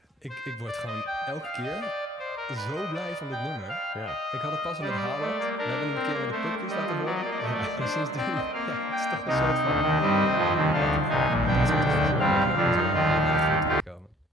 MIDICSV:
0, 0, Header, 1, 2, 480
1, 0, Start_track
1, 0, Tempo, 753769
1, 194, Time_signature, 3, 2, 24, 8
1, 3552, Tempo, 738007
1, 8901, End_track
2, 0, Start_track
2, 0, Title_t, "Pipe organ"
2, 0, Program_c, 0, 19
2, 189, Note_on_c, 0, 72, 69
2, 340, Note_off_c, 0, 72, 0
2, 430, Note_on_c, 0, 74, 53
2, 536, Note_off_c, 0, 74, 0
2, 554, Note_on_c, 0, 75, 65
2, 658, Note_off_c, 0, 75, 0
2, 677, Note_on_c, 0, 79, 64
2, 826, Note_off_c, 0, 79, 0
2, 916, Note_on_c, 0, 77, 65
2, 1019, Note_off_c, 0, 77, 0
2, 1039, Note_on_c, 0, 75, 61
2, 1140, Note_off_c, 0, 75, 0
2, 1154, Note_on_c, 0, 74, 64
2, 1302, Note_off_c, 0, 74, 0
2, 1395, Note_on_c, 0, 72, 68
2, 1496, Note_off_c, 0, 72, 0
2, 1512, Note_on_c, 0, 70, 61
2, 1614, Note_off_c, 0, 70, 0
2, 1634, Note_on_c, 0, 71, 64
2, 1735, Note_off_c, 0, 71, 0
2, 1750, Note_on_c, 0, 75, 65
2, 1853, Note_off_c, 0, 75, 0
2, 1876, Note_on_c, 0, 74, 57
2, 2023, Note_off_c, 0, 74, 0
2, 2114, Note_on_c, 0, 79, 68
2, 2262, Note_off_c, 0, 79, 0
2, 2349, Note_on_c, 0, 77, 66
2, 2499, Note_off_c, 0, 77, 0
2, 2586, Note_on_c, 0, 75, 68
2, 3002, Note_off_c, 0, 75, 0
2, 3066, Note_on_c, 0, 74, 60
2, 3067, Note_on_c, 0, 55, 63
2, 3107, Note_off_c, 0, 74, 0
2, 3118, Note_on_c, 0, 72, 51
2, 3161, Note_on_c, 0, 74, 62
2, 3162, Note_off_c, 0, 72, 0
2, 3218, Note_off_c, 0, 55, 0
2, 3316, Note_on_c, 0, 57, 55
2, 3417, Note_off_c, 0, 57, 0
2, 3433, Note_on_c, 0, 58, 64
2, 3496, Note_off_c, 0, 74, 0
2, 3534, Note_off_c, 0, 58, 0
2, 3555, Note_on_c, 0, 62, 73
2, 3558, Note_on_c, 0, 70, 57
2, 3704, Note_off_c, 0, 62, 0
2, 3796, Note_on_c, 0, 60, 69
2, 3898, Note_off_c, 0, 60, 0
2, 3916, Note_on_c, 0, 58, 64
2, 3969, Note_off_c, 0, 70, 0
2, 4018, Note_off_c, 0, 58, 0
2, 4033, Note_on_c, 0, 72, 58
2, 4035, Note_on_c, 0, 57, 67
2, 4181, Note_off_c, 0, 72, 0
2, 4183, Note_off_c, 0, 57, 0
2, 4276, Note_on_c, 0, 55, 62
2, 4277, Note_on_c, 0, 75, 58
2, 4377, Note_off_c, 0, 55, 0
2, 4391, Note_on_c, 0, 53, 64
2, 4424, Note_off_c, 0, 75, 0
2, 4494, Note_off_c, 0, 53, 0
2, 4512, Note_on_c, 0, 54, 72
2, 4515, Note_on_c, 0, 74, 54
2, 4564, Note_off_c, 0, 74, 0
2, 4570, Note_on_c, 0, 75, 49
2, 4614, Note_off_c, 0, 54, 0
2, 4617, Note_off_c, 0, 75, 0
2, 4618, Note_on_c, 0, 74, 50
2, 4637, Note_on_c, 0, 58, 72
2, 4667, Note_off_c, 0, 74, 0
2, 4677, Note_on_c, 0, 75, 59
2, 4722, Note_off_c, 0, 75, 0
2, 4724, Note_on_c, 0, 74, 54
2, 4737, Note_off_c, 0, 58, 0
2, 4753, Note_on_c, 0, 57, 58
2, 4772, Note_off_c, 0, 74, 0
2, 4776, Note_on_c, 0, 75, 45
2, 4823, Note_off_c, 0, 75, 0
2, 4823, Note_on_c, 0, 74, 54
2, 4901, Note_off_c, 0, 57, 0
2, 4968, Note_off_c, 0, 74, 0
2, 4996, Note_on_c, 0, 62, 74
2, 4997, Note_on_c, 0, 72, 65
2, 5143, Note_off_c, 0, 62, 0
2, 5144, Note_off_c, 0, 72, 0
2, 5238, Note_on_c, 0, 60, 66
2, 5239, Note_on_c, 0, 74, 60
2, 5339, Note_off_c, 0, 74, 0
2, 5356, Note_on_c, 0, 75, 58
2, 5385, Note_off_c, 0, 60, 0
2, 5457, Note_off_c, 0, 75, 0
2, 5478, Note_on_c, 0, 77, 63
2, 5481, Note_on_c, 0, 58, 73
2, 5625, Note_off_c, 0, 77, 0
2, 5721, Note_on_c, 0, 79, 61
2, 5868, Note_off_c, 0, 79, 0
2, 5891, Note_off_c, 0, 58, 0
2, 5955, Note_on_c, 0, 36, 74
2, 5956, Note_on_c, 0, 48, 78
2, 5956, Note_on_c, 0, 63, 64
2, 5957, Note_on_c, 0, 75, 63
2, 6103, Note_off_c, 0, 36, 0
2, 6104, Note_off_c, 0, 48, 0
2, 6194, Note_on_c, 0, 38, 65
2, 6196, Note_on_c, 0, 50, 69
2, 6296, Note_off_c, 0, 38, 0
2, 6297, Note_off_c, 0, 50, 0
2, 6313, Note_on_c, 0, 39, 75
2, 6313, Note_on_c, 0, 51, 76
2, 6366, Note_off_c, 0, 63, 0
2, 6415, Note_off_c, 0, 39, 0
2, 6415, Note_off_c, 0, 51, 0
2, 6433, Note_on_c, 0, 43, 77
2, 6433, Note_on_c, 0, 60, 65
2, 6435, Note_on_c, 0, 55, 87
2, 6580, Note_off_c, 0, 43, 0
2, 6582, Note_off_c, 0, 55, 0
2, 6666, Note_on_c, 0, 53, 75
2, 6668, Note_on_c, 0, 41, 85
2, 6770, Note_off_c, 0, 53, 0
2, 6771, Note_off_c, 0, 41, 0
2, 6776, Note_off_c, 0, 75, 0
2, 6785, Note_on_c, 0, 39, 76
2, 6787, Note_on_c, 0, 51, 78
2, 6842, Note_off_c, 0, 60, 0
2, 6889, Note_off_c, 0, 39, 0
2, 6890, Note_off_c, 0, 51, 0
2, 6904, Note_on_c, 0, 50, 86
2, 6904, Note_on_c, 0, 77, 68
2, 6905, Note_on_c, 0, 62, 69
2, 6907, Note_on_c, 0, 38, 87
2, 7053, Note_off_c, 0, 50, 0
2, 7054, Note_off_c, 0, 62, 0
2, 7054, Note_off_c, 0, 77, 0
2, 7055, Note_off_c, 0, 38, 0
2, 7140, Note_on_c, 0, 63, 69
2, 7142, Note_on_c, 0, 36, 79
2, 7142, Note_on_c, 0, 48, 82
2, 7143, Note_on_c, 0, 80, 72
2, 7247, Note_off_c, 0, 48, 0
2, 7248, Note_off_c, 0, 36, 0
2, 7267, Note_on_c, 0, 34, 77
2, 7268, Note_on_c, 0, 46, 75
2, 7291, Note_off_c, 0, 63, 0
2, 7293, Note_off_c, 0, 80, 0
2, 7370, Note_off_c, 0, 34, 0
2, 7371, Note_off_c, 0, 46, 0
2, 7385, Note_on_c, 0, 35, 84
2, 7387, Note_on_c, 0, 47, 86
2, 7387, Note_on_c, 0, 79, 72
2, 7389, Note_on_c, 0, 62, 72
2, 7489, Note_off_c, 0, 35, 0
2, 7490, Note_off_c, 0, 47, 0
2, 7508, Note_on_c, 0, 39, 86
2, 7508, Note_on_c, 0, 51, 93
2, 7610, Note_off_c, 0, 39, 0
2, 7610, Note_off_c, 0, 51, 0
2, 7618, Note_on_c, 0, 38, 71
2, 7618, Note_on_c, 0, 50, 68
2, 7768, Note_off_c, 0, 38, 0
2, 7768, Note_off_c, 0, 50, 0
2, 7798, Note_off_c, 0, 79, 0
2, 7799, Note_off_c, 0, 62, 0
2, 7857, Note_on_c, 0, 77, 78
2, 7858, Note_on_c, 0, 55, 94
2, 7859, Note_on_c, 0, 43, 89
2, 7860, Note_on_c, 0, 60, 70
2, 8009, Note_off_c, 0, 55, 0
2, 8010, Note_off_c, 0, 43, 0
2, 8010, Note_off_c, 0, 60, 0
2, 8096, Note_on_c, 0, 53, 84
2, 8098, Note_on_c, 0, 41, 80
2, 8099, Note_on_c, 0, 62, 72
2, 8205, Note_off_c, 0, 62, 0
2, 8221, Note_on_c, 0, 63, 67
2, 8248, Note_off_c, 0, 53, 0
2, 8249, Note_off_c, 0, 41, 0
2, 8327, Note_off_c, 0, 63, 0
2, 8341, Note_on_c, 0, 65, 75
2, 8343, Note_on_c, 0, 39, 85
2, 8343, Note_on_c, 0, 51, 91
2, 8492, Note_off_c, 0, 65, 0
2, 8587, Note_on_c, 0, 67, 75
2, 8689, Note_off_c, 0, 77, 0
2, 8736, Note_off_c, 0, 67, 0
2, 8758, Note_off_c, 0, 51, 0
2, 8759, Note_off_c, 0, 39, 0
2, 8824, Note_on_c, 0, 38, 72
2, 8824, Note_on_c, 0, 67, 82
2, 8826, Note_on_c, 0, 50, 70
2, 8827, Note_on_c, 0, 65, 76
2, 8901, Note_off_c, 0, 38, 0
2, 8901, Note_off_c, 0, 50, 0
2, 8901, Note_off_c, 0, 65, 0
2, 8901, Note_off_c, 0, 67, 0
2, 8901, End_track
0, 0, End_of_file